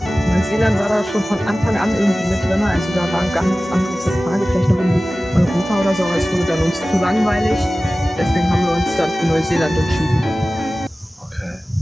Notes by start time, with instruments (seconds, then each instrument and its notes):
Already playing: string section A4
0.05 felt piano D2, string section F#3 F#5, cello D4, viola F#4, violin E5
0.41 viola F#4
0.73 felt piano F#3 F#4 D5, viola F#4, cello F#4
1.06 cello E4, viola F#4, violin D5
1.39 felt piano A2, cello D4, viola F#4, violin E5
1.72 cello C#4, viola F#4
2.07 felt piano F#3 F#4 C#5, cello B3, viola F#4
2.40 cello C#4, viola F#4
2.71 felt piano E2, string section G3 B4, cello B3, viola F#4, violin D5
3.06 viola F#4
3.40 felt piano G3 F#4 B4, viola F#4, violin C#5
3.72 viola F#4
4.06 felt piano B2, viola F#4, cello G4, violin B4
4.41 viola F#4, cello F#4
4.78 felt piano G3 F#4 B4, cello E4, viola F#4, violin E5
5.12 cello B3, viola F#4
5.46 felt piano B1, string section F#3 F#4 B4, viola C#4, cello D4, violin D5
5.81 viola C#4
6.14 felt piano F#3 D4 D5, viola C#4, cello F#4
6.48 viola C#4, cello E4
6.81 felt piano F#2, viola C#4, cello D4, violin F#5
7.15 viola C#4, cello F#4
7.49 felt piano F#3 D4 C#5, viola C#4, cello E4
7.83 viola C#4, cello D4
8.17 felt piano A1, string section A3 E4, viola C#4, cello E4, violin G5
8.51 viola C#4, cello F#4
8.85 felt piano A3 E4 C#5, viola C#4, cello G4
9.19 viola C#4, cello F#4
9.54 felt piano E2, viola C#4, violin A5
9.89 viola C#4
10.23 felt piano A3 E4 C#5, viola C#4, cello E4, violin G5
10.58 cello C#4, viola C#4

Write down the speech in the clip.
Neuseeland war da schon von Anfang an irgendwie mit drin. Also da war gar nichts anderes in Frage. Vielleicht noch irgendwie Europa oder so, aber es wurde dann uns zu langweilig. Deswegen haben wir uns dann für Neuseeland entschieden. Okay.